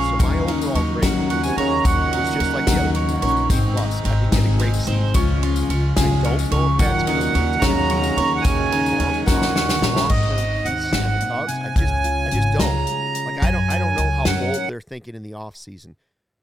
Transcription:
Already playing: A#1 C#3 F3 G#3 C#4 F4 G#4 C#5
0.19 D#2 D#3 F#3 A#3 C#4 D#4 A#4, kick, ride, tambourine
0.47 C#4 D#4 A#4, ride
0.61 tambourine
0.74 D#2 F#3 C#4 D#4 A#4, ride, tambourine
1.02 D#2 D#3 F#3 C#4 D#4 F#4 A#4, kick, snare, ride, tambourine
1.30 A#2 F#3 C#4 D#4 A#4 F#5, ride, tambourine
1.43 C3 G#5, tambourine
1.57 D#2 C#3 C#4 D#4 A#4 C#5 A#5, ride
1.85 D#2 A#2 D#3 F#3 C#4 D#4 A#4 F#5, kick, ride, tambourine
2.13 C#4 D#4 A#4, ride, tambourine
2.27 tambourine
2.40 D#2 F#3 C#4 D#4 A#4, ride
2.67 D#2 D#3 F#3 C#4 D#4 F#4 A#4, kick, snare, ride, tambourine
2.95 F#3 C#4 D#4 A#4, ride
3.09 tambourine
3.22 A#1 C#4 D#4 A#4 C#5, ride
3.37 tambourine
3.49 G#1 G#2 C3 D#3 G#3 C4 D#4 G#4, kick, ride, tambourine
3.77 G#3 C4 D#4 G#4, ride
3.91 tambourine
4.04 G#1 G#3 C4 D#4 G#4, ride, tambourine
4.32 G#1 G#2 D#3 G#3 C4 D#4 G#4, kick, snare, ride, tambourine
4.59 G#3 C4 D#4 G#4, ride, tambourine
4.74 tambourine
4.87 G#1 G#3 C4 D#4 G#4 C5, ride
5.14 C#2 C#3 F3 G#3 C#4 F4 G#4, kick, ride, tambourine
5.42 C#4 F4 G#4, ride
5.56 tambourine
5.69 C#2 G#3 C#4 F4 G#4, ride, tambourine
5.96 C#2 C#3 G#3 C#4 F4 G#4, kick, snare, ride, tambourine
6.24 G#3 C#4 F4 G#4, ride, tambourine
6.39 tambourine
6.51 C#2 C#4 F4 G#4 C#5, ride
6.78 D#2 A#2 C#3 D#3 F#3 A#3 C#4 D#4 A#4 F#5, kick, ride, tambourine
7.06 C#4 D#4 A#4, ride
7.21 tambourine
7.34 D#2 F#3 C#4 D#4 A#4, ride, tambourine
7.59 D#2 C#3 D#4 F#4 A#4 A#5, kick, snare, ride, tambourine
7.63 D#3 F#3 C#4
7.90 F#3 C#4 D#4 A#4, ride, tambourine
8.03 tambourine
8.17 D#2 C#4 D#4 A#4 C#5, ride
8.36 A#2 F#5
8.41 D#2 C#3 D#3 F#3 G#5, kick, ride, tambourine
8.46 C#4 D#4 A#4
8.72 C#4 D#4 A#4, ride
8.86 tambourine
8.99 D#2 F#3 C#4 D#4 A#4, ride
9.14 tambourine
9.26 D#2 A#2 D#3 F#3 C#4 D#4 F#4 A#4 F#5, kick, snare, tambourine
9.42 snare
9.55 F#3 C#4 D#4 A#4, snare, tambourine
9.69 snare, tambourine
9.82 A#1 C#4 D#4 A#4 C#5, snare
9.96 snare
10.09 G#1 G#2 C4 D#5, kick, crash
10.38 D#4, closed hi-hat
10.65 D#2 C4 F#5, closed hi-hat
10.92 G#1 G#2, snare, closed hi-hat
11.20 A#2, closed hi-hat
11.48 C3 G#5, closed hi-hat
11.76 C#2 C#3 C#4 G#5, kick, closed hi-hat
12.04 F4, closed hi-hat
12.31 G#1 C#4, closed hi-hat
12.59 C#2 G#3 F4 A#5, snare, closed hi-hat
12.87 closed hi-hat
13.15 closed hi-hat
13.42 F#2 F#3 F#4 G#5, kick, closed hi-hat
13.70 A#4, closed hi-hat
13.98 C#2 F#4, closed hi-hat
14.25 F#2 C#4 A#4 F#5, snare, closed hi-hat
14.53 closed hi-hat

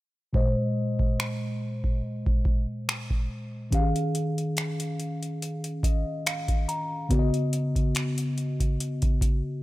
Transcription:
0.33 A#2 G#3 C5 D#5, kick
0.99 kick
1.20 finger snap
1.84 kick
2.26 kick
2.45 kick
2.89 finger snap
3.10 kick
3.71 D#3 C#4 G4 F5, kick, closed hi-hat
3.80 G#4
3.96 closed hi-hat
4.15 closed hi-hat
4.38 closed hi-hat
4.57 finger snap, closed hi-hat
4.80 closed hi-hat
5.00 closed hi-hat
5.23 closed hi-hat
5.42 closed hi-hat
5.64 closed hi-hat
5.83 D#5, kick, closed hi-hat
6.26 F5, finger snap, closed hi-hat
6.48 kick, closed hi-hat
6.68 A#5, closed hi-hat
7.09 C#3 B3 F#4 D5, kick, closed hi-hat
7.19 D#5
7.34 closed hi-hat
7.53 closed hi-hat
7.76 kick, closed hi-hat
7.95 finger snap, closed hi-hat
8.18 closed hi-hat
8.38 closed hi-hat
8.60 kick, closed hi-hat
8.80 closed hi-hat
9.02 kick, closed hi-hat
9.21 kick, closed hi-hat

